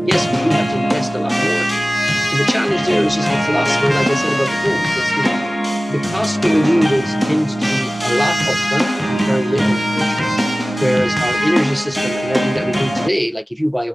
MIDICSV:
0, 0, Header, 1, 7, 480
1, 0, Start_track
1, 0, Tempo, 789474
1, 68, Time_signature, 4, 2, 24, 8
1, 7960, End_track
2, 0, Start_track
2, 0, Title_t, "String machine"
2, 0, Program_c, 0, 50
2, 68, Note_on_c, 0, 85, 85
2, 69, Note_on_c, 0, 75, 74
2, 70, Note_on_c, 0, 56, 76
2, 3884, Note_off_c, 0, 75, 0
2, 3884, Note_off_c, 0, 85, 0
2, 3908, Note_on_c, 0, 77, 76
2, 3908, Note_on_c, 0, 87, 94
2, 5809, Note_off_c, 0, 77, 0
2, 5827, Note_on_c, 0, 75, 70
2, 7724, Note_off_c, 0, 87, 0
2, 7749, Note_on_c, 0, 73, 89
2, 7960, Note_off_c, 0, 56, 0
2, 7960, Note_off_c, 0, 73, 0
2, 7960, Note_off_c, 0, 75, 0
2, 7960, End_track
3, 0, Start_track
3, 0, Title_t, "Synth texture"
3, 0, Program_c, 1, 99
3, 7748, Note_on_c, 1, 84, 86
3, 7749, Note_on_c, 1, 61, 82
3, 7960, Note_off_c, 1, 61, 0
3, 7960, Note_off_c, 1, 84, 0
3, 7960, End_track
4, 0, Start_track
4, 0, Title_t, "Muted trumpet"
4, 0, Program_c, 2, 59
4, 798, Note_on_c, 2, 67, 98
4, 1017, Note_off_c, 2, 67, 0
4, 1039, Note_on_c, 2, 68, 117
4, 1729, Note_off_c, 2, 68, 0
4, 1958, Note_on_c, 2, 72, 73
4, 2007, Note_on_c, 2, 70, 96
4, 2016, Note_off_c, 2, 72, 0
4, 2363, Note_off_c, 2, 70, 0
4, 2370, Note_on_c, 2, 72, 97
4, 2485, Note_on_c, 2, 73, 102
4, 2494, Note_off_c, 2, 72, 0
4, 2724, Note_on_c, 2, 70, 95
4, 2733, Note_off_c, 2, 73, 0
4, 3436, Note_off_c, 2, 70, 0
4, 4639, Note_on_c, 2, 67, 99
4, 4737, Note_off_c, 2, 67, 0
4, 4879, Note_on_c, 2, 68, 119
4, 5569, Note_off_c, 2, 68, 0
4, 5838, Note_on_c, 2, 70, 105
4, 6200, Note_on_c, 2, 72, 97
4, 6209, Note_off_c, 2, 70, 0
4, 6308, Note_off_c, 2, 72, 0
4, 6311, Note_on_c, 2, 70, 101
4, 6409, Note_off_c, 2, 70, 0
4, 6553, Note_on_c, 2, 68, 91
4, 7246, Note_off_c, 2, 68, 0
4, 7960, End_track
5, 0, Start_track
5, 0, Title_t, "Clean electric guitar"
5, 0, Program_c, 3, 27
5, 71, Note_on_c, 3, 56, 75
5, 78, Note_on_c, 3, 61, 68
5, 85, Note_on_c, 3, 65, 80
5, 282, Note_off_c, 3, 56, 0
5, 286, Note_off_c, 3, 61, 0
5, 289, Note_off_c, 3, 65, 0
5, 307, Note_on_c, 3, 56, 101
5, 318, Note_on_c, 3, 61, 90
5, 331, Note_on_c, 3, 65, 112
5, 1603, Note_off_c, 3, 56, 0
5, 1609, Note_off_c, 3, 61, 0
5, 1615, Note_off_c, 3, 65, 0
5, 1636, Note_on_c, 3, 56, 83
5, 1642, Note_on_c, 3, 61, 76
5, 1648, Note_on_c, 3, 65, 93
5, 1722, Note_off_c, 3, 56, 0
5, 1725, Note_off_c, 3, 61, 0
5, 1728, Note_off_c, 3, 65, 0
5, 1755, Note_on_c, 3, 56, 88
5, 1760, Note_on_c, 3, 61, 84
5, 1767, Note_on_c, 3, 65, 104
5, 1964, Note_off_c, 3, 56, 0
5, 1967, Note_off_c, 3, 61, 0
5, 1970, Note_off_c, 3, 65, 0
5, 1996, Note_on_c, 3, 56, 94
5, 2001, Note_on_c, 3, 61, 84
5, 2007, Note_on_c, 3, 68, 96
5, 2204, Note_off_c, 3, 56, 0
5, 2207, Note_off_c, 3, 61, 0
5, 2210, Note_off_c, 3, 68, 0
5, 2225, Note_on_c, 3, 56, 85
5, 2237, Note_on_c, 3, 61, 75
5, 2247, Note_on_c, 3, 65, 93
5, 3159, Note_off_c, 3, 56, 0
5, 3165, Note_off_c, 3, 61, 0
5, 3170, Note_off_c, 3, 65, 0
5, 3182, Note_on_c, 3, 56, 89
5, 3195, Note_on_c, 3, 61, 84
5, 3208, Note_on_c, 3, 65, 106
5, 3878, Note_off_c, 3, 56, 0
5, 3884, Note_off_c, 3, 61, 0
5, 3890, Note_off_c, 3, 65, 0
5, 3910, Note_on_c, 3, 56, 76
5, 3918, Note_on_c, 3, 63, 71
5, 3924, Note_on_c, 3, 67, 88
5, 4122, Note_off_c, 3, 56, 0
5, 4126, Note_off_c, 3, 63, 0
5, 4129, Note_off_c, 3, 67, 0
5, 4145, Note_on_c, 3, 56, 100
5, 4157, Note_on_c, 3, 63, 91
5, 4168, Note_on_c, 3, 79, 110
5, 5442, Note_off_c, 3, 56, 0
5, 5448, Note_off_c, 3, 63, 0
5, 5454, Note_off_c, 3, 79, 0
5, 5476, Note_on_c, 3, 56, 84
5, 5482, Note_on_c, 3, 63, 72
5, 5488, Note_on_c, 3, 67, 92
5, 5562, Note_off_c, 3, 56, 0
5, 5565, Note_off_c, 3, 63, 0
5, 5568, Note_off_c, 3, 67, 0
5, 5590, Note_on_c, 3, 56, 94
5, 5595, Note_on_c, 3, 63, 83
5, 5601, Note_on_c, 3, 67, 98
5, 5802, Note_off_c, 3, 56, 0
5, 5804, Note_off_c, 3, 63, 0
5, 5807, Note_off_c, 3, 67, 0
5, 5832, Note_on_c, 3, 56, 90
5, 5837, Note_on_c, 3, 63, 84
5, 5842, Note_on_c, 3, 70, 100
5, 6043, Note_off_c, 3, 56, 0
5, 6045, Note_off_c, 3, 63, 0
5, 6048, Note_off_c, 3, 70, 0
5, 6064, Note_on_c, 3, 56, 85
5, 6075, Note_on_c, 3, 63, 82
5, 6087, Note_on_c, 3, 79, 98
5, 6999, Note_off_c, 3, 56, 0
5, 7004, Note_off_c, 3, 63, 0
5, 7010, Note_off_c, 3, 79, 0
5, 7270, Note_on_c, 3, 56, 80
5, 7274, Note_on_c, 3, 63, 75
5, 7281, Note_on_c, 3, 67, 89
5, 7482, Note_off_c, 3, 56, 0
5, 7484, Note_off_c, 3, 63, 0
5, 7487, Note_off_c, 3, 67, 0
5, 7506, Note_on_c, 3, 56, 93
5, 7512, Note_on_c, 3, 63, 82
5, 7519, Note_on_c, 3, 67, 102
5, 7720, Note_off_c, 3, 56, 0
5, 7723, Note_off_c, 3, 63, 0
5, 7726, Note_off_c, 3, 67, 0
5, 7747, Note_on_c, 3, 56, 80
5, 7752, Note_on_c, 3, 61, 68
5, 7759, Note_on_c, 3, 65, 80
5, 7960, Note_off_c, 3, 56, 0
5, 7960, Note_off_c, 3, 61, 0
5, 7960, Note_off_c, 3, 65, 0
5, 7960, End_track
6, 0, Start_track
6, 0, Title_t, "Upright bass"
6, 0, Program_c, 4, 32
6, 69, Note_on_c, 4, 34, 93
6, 410, Note_off_c, 4, 34, 0
6, 438, Note_on_c, 4, 34, 90
6, 1372, Note_off_c, 4, 34, 0
6, 1750, Note_on_c, 4, 37, 88
6, 1860, Note_off_c, 4, 37, 0
6, 1988, Note_on_c, 4, 34, 96
6, 2330, Note_off_c, 4, 34, 0
6, 2351, Note_on_c, 4, 34, 84
6, 3288, Note_off_c, 4, 34, 0
6, 3672, Note_on_c, 4, 32, 90
6, 3883, Note_off_c, 4, 32, 0
6, 3911, Note_on_c, 4, 34, 101
6, 4251, Note_off_c, 4, 34, 0
6, 4277, Note_on_c, 4, 34, 88
6, 5211, Note_off_c, 4, 34, 0
6, 5588, Note_on_c, 4, 34, 91
6, 5699, Note_off_c, 4, 34, 0
6, 5825, Note_on_c, 4, 34, 102
6, 6168, Note_off_c, 4, 34, 0
6, 6194, Note_on_c, 4, 34, 86
6, 7272, Note_off_c, 4, 34, 0
6, 7272, Note_on_c, 4, 29, 82
6, 7728, Note_off_c, 4, 29, 0
6, 7748, Note_on_c, 4, 34, 98
6, 7960, Note_off_c, 4, 34, 0
6, 7960, End_track
7, 0, Start_track
7, 0, Title_t, "Drums"
7, 69, Note_on_c, 9, 36, 114
7, 69, Note_on_c, 9, 46, 89
7, 130, Note_off_c, 9, 36, 0
7, 130, Note_off_c, 9, 46, 0
7, 199, Note_on_c, 9, 38, 43
7, 260, Note_off_c, 9, 38, 0
7, 307, Note_on_c, 9, 36, 101
7, 311, Note_on_c, 9, 46, 59
7, 368, Note_off_c, 9, 36, 0
7, 372, Note_off_c, 9, 46, 0
7, 549, Note_on_c, 9, 46, 88
7, 551, Note_on_c, 9, 38, 107
7, 610, Note_off_c, 9, 46, 0
7, 612, Note_off_c, 9, 38, 0
7, 786, Note_on_c, 9, 46, 82
7, 793, Note_on_c, 9, 38, 45
7, 847, Note_off_c, 9, 46, 0
7, 853, Note_off_c, 9, 38, 0
7, 1028, Note_on_c, 9, 46, 76
7, 1089, Note_off_c, 9, 46, 0
7, 1263, Note_on_c, 9, 46, 54
7, 1270, Note_on_c, 9, 36, 81
7, 1324, Note_off_c, 9, 46, 0
7, 1331, Note_off_c, 9, 36, 0
7, 1507, Note_on_c, 9, 46, 88
7, 1511, Note_on_c, 9, 38, 126
7, 1567, Note_off_c, 9, 46, 0
7, 1571, Note_off_c, 9, 38, 0
7, 1631, Note_on_c, 9, 36, 93
7, 1692, Note_off_c, 9, 36, 0
7, 1747, Note_on_c, 9, 46, 65
7, 1808, Note_off_c, 9, 46, 0
7, 1983, Note_on_c, 9, 46, 83
7, 1985, Note_on_c, 9, 36, 110
7, 2043, Note_off_c, 9, 46, 0
7, 2046, Note_off_c, 9, 36, 0
7, 2222, Note_on_c, 9, 46, 64
7, 2282, Note_off_c, 9, 46, 0
7, 2349, Note_on_c, 9, 36, 90
7, 2410, Note_off_c, 9, 36, 0
7, 2469, Note_on_c, 9, 38, 103
7, 2472, Note_on_c, 9, 46, 84
7, 2530, Note_off_c, 9, 38, 0
7, 2532, Note_off_c, 9, 46, 0
7, 2601, Note_on_c, 9, 38, 39
7, 2662, Note_off_c, 9, 38, 0
7, 2710, Note_on_c, 9, 46, 72
7, 2771, Note_off_c, 9, 46, 0
7, 2831, Note_on_c, 9, 36, 86
7, 2892, Note_off_c, 9, 36, 0
7, 2947, Note_on_c, 9, 36, 97
7, 2954, Note_on_c, 9, 46, 76
7, 3008, Note_off_c, 9, 36, 0
7, 3015, Note_off_c, 9, 46, 0
7, 3193, Note_on_c, 9, 46, 66
7, 3196, Note_on_c, 9, 38, 106
7, 3254, Note_off_c, 9, 46, 0
7, 3256, Note_off_c, 9, 38, 0
7, 3431, Note_on_c, 9, 46, 82
7, 3491, Note_off_c, 9, 46, 0
7, 3668, Note_on_c, 9, 46, 64
7, 3728, Note_off_c, 9, 46, 0
7, 3793, Note_on_c, 9, 42, 43
7, 3853, Note_off_c, 9, 42, 0
7, 3906, Note_on_c, 9, 46, 84
7, 3909, Note_on_c, 9, 36, 111
7, 3967, Note_off_c, 9, 46, 0
7, 3970, Note_off_c, 9, 36, 0
7, 4037, Note_on_c, 9, 38, 40
7, 4097, Note_off_c, 9, 38, 0
7, 4143, Note_on_c, 9, 36, 93
7, 4144, Note_on_c, 9, 46, 68
7, 4204, Note_off_c, 9, 36, 0
7, 4205, Note_off_c, 9, 46, 0
7, 4385, Note_on_c, 9, 46, 81
7, 4390, Note_on_c, 9, 38, 105
7, 4445, Note_off_c, 9, 46, 0
7, 4450, Note_off_c, 9, 38, 0
7, 4628, Note_on_c, 9, 46, 76
7, 4631, Note_on_c, 9, 38, 49
7, 4689, Note_off_c, 9, 46, 0
7, 4692, Note_off_c, 9, 38, 0
7, 4866, Note_on_c, 9, 46, 92
7, 4927, Note_off_c, 9, 46, 0
7, 5105, Note_on_c, 9, 46, 57
7, 5111, Note_on_c, 9, 36, 93
7, 5166, Note_off_c, 9, 46, 0
7, 5171, Note_off_c, 9, 36, 0
7, 5347, Note_on_c, 9, 46, 90
7, 5352, Note_on_c, 9, 38, 111
7, 5408, Note_off_c, 9, 46, 0
7, 5413, Note_off_c, 9, 38, 0
7, 5471, Note_on_c, 9, 36, 86
7, 5531, Note_off_c, 9, 36, 0
7, 5586, Note_on_c, 9, 46, 72
7, 5647, Note_off_c, 9, 46, 0
7, 5824, Note_on_c, 9, 36, 100
7, 5825, Note_on_c, 9, 46, 90
7, 5885, Note_off_c, 9, 36, 0
7, 5886, Note_off_c, 9, 46, 0
7, 6073, Note_on_c, 9, 46, 62
7, 6134, Note_off_c, 9, 46, 0
7, 6193, Note_on_c, 9, 36, 97
7, 6254, Note_off_c, 9, 36, 0
7, 6310, Note_on_c, 9, 46, 85
7, 6316, Note_on_c, 9, 38, 98
7, 6371, Note_off_c, 9, 46, 0
7, 6377, Note_off_c, 9, 38, 0
7, 6441, Note_on_c, 9, 38, 39
7, 6502, Note_off_c, 9, 38, 0
7, 6548, Note_on_c, 9, 46, 69
7, 6609, Note_off_c, 9, 46, 0
7, 6671, Note_on_c, 9, 36, 80
7, 6732, Note_off_c, 9, 36, 0
7, 6789, Note_on_c, 9, 46, 92
7, 6790, Note_on_c, 9, 36, 102
7, 6850, Note_off_c, 9, 36, 0
7, 6850, Note_off_c, 9, 46, 0
7, 7029, Note_on_c, 9, 46, 59
7, 7030, Note_on_c, 9, 38, 107
7, 7090, Note_off_c, 9, 46, 0
7, 7091, Note_off_c, 9, 38, 0
7, 7264, Note_on_c, 9, 46, 97
7, 7325, Note_off_c, 9, 46, 0
7, 7507, Note_on_c, 9, 46, 74
7, 7512, Note_on_c, 9, 38, 109
7, 7568, Note_off_c, 9, 46, 0
7, 7573, Note_off_c, 9, 38, 0
7, 7635, Note_on_c, 9, 36, 87
7, 7696, Note_off_c, 9, 36, 0
7, 7742, Note_on_c, 9, 46, 85
7, 7745, Note_on_c, 9, 36, 112
7, 7803, Note_off_c, 9, 46, 0
7, 7806, Note_off_c, 9, 36, 0
7, 7880, Note_on_c, 9, 38, 41
7, 7940, Note_off_c, 9, 38, 0
7, 7960, End_track
0, 0, End_of_file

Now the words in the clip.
Yes, we do have to invest a lot more, and the challenge there is just the philosophy, like I said about the homes. It's the the cost for renewables tends to be a lot upfront and very little yeah. in the future. Whereas our energy system and everything that we do today, like if you buy a